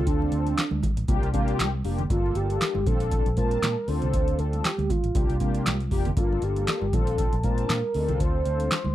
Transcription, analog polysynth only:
Already playing: C4 D4 F4 A4
1.08 A#3 D4 F4 G4
1.33 A#3 D4 F4 G4
1.84 A#3 D4 F4 G4
2.10 A#3 D4 F4 A4
2.86 C4 D4 F4 A4
3.37 C4 D4 F4 A5
3.88 C4 D4 F4 A4
5.15 A#3 D4 F4 G4
5.40 A#3 D4 F4 G4
5.91 A#3 D4 F4 G4
6.16 A#3 D4 F4 A4
6.93 C4 D4 F4 A4
7.44 C4 D4 F4 A5
7.95 C4 D4 D#4 A4
8.01 F4

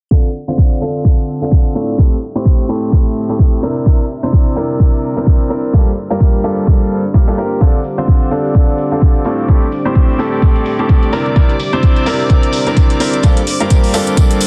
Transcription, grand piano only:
0.11 D3 C4 D4 F4 A4
0.48 D3 C4 D4 F4 C5
0.81 D3 C4 D4 F4 A4
1.42 D3 C4 D4 F4 A4
1.75 A2 C4 D4 F4 A4
1.99 A2 C4 E4 G4 A4
2.35 A2 C4 E4 G4 C5
2.69 A2 C4 E4 G4 A4
3.29 A2 C4 E4 G4 A4
3.63 C3 C4 D4 E4 A#4
3.86 C3 C4 D4 E4 A#4
4.23 C3 C4 D4 E4 C5
4.56 C3 C4 D4 E4 A#4
5.17 C3 C4 D4 E4 A#4
5.50 C4 D4 E4 A#4
5.74 G2 A#3 F4 G4 A4
6.10 G2 A#3 F4 G4 A#4
6.44 G2 A#3 F4 G4 A4
7.14 G2 A#3 F4 G4 A#4
7.28 G2 A#3 F4 G4 A4
7.38 A#3 F4 G4 A#4
7.61 D3 C4 D4 F4 A4
7.98 D3 C4 D4 F4 C5
8.31 D3 C4 D4 F4 A4
8.92 D3 C4 D4 F4 A4
9.25 A2 C4 D4 F4 A4
9.48 A2 C4 E4 G4 A4
9.85 A2 C4 E4 G4 C5
10.19 A2 C4 E4 G4 A4
10.79 A2 C4 E4 G4 A4
11.13 C3 C4 D4 E4 A#4
11.36 C3 C4 D4 E4 A#4
11.73 C3 C4 D4 E4 C5
12.06 C3 C4 D4 E4 A#4
12.67 C3 C4 D4 E4 A#4
13.00 C4 D4 E4 A#4
13.24 G2 A#3 F4 G4 A4
13.60 G2 A#3 F4 G4 A#4
13.94 G2 A#3 F4 G4 A4

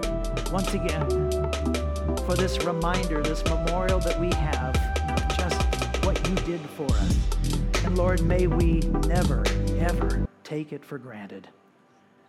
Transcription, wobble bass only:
0.03 E1
0.89 D2
2.17 B1
2.82 F1
3.26 E1
3.46 E1
4.32 D2
5.60 B1
6.03 E1
6.89 E1
7.75 G1
9.03 G1
9.89 G1

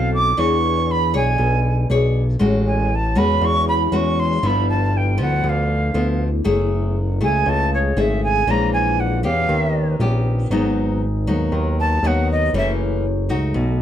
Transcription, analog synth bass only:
Already playing: B1
0.38 E2
1.14 B1
1.39 B1
1.90 B1
2.41 A1
3.16 E2
3.41 E2
3.92 E2
4.43 G1
5.19 D2
5.44 D2
5.94 D2
6.46 F#1
7.21 C#2
7.46 C#2
7.97 G#1
8.47 A#1
9.24 E2
9.49 D#2
10.00 A#1
10.51 G#1
11.27 D#2
11.52 D#2
12.03 D#2
12.54 F#1
13.30 C#2
13.56 B1

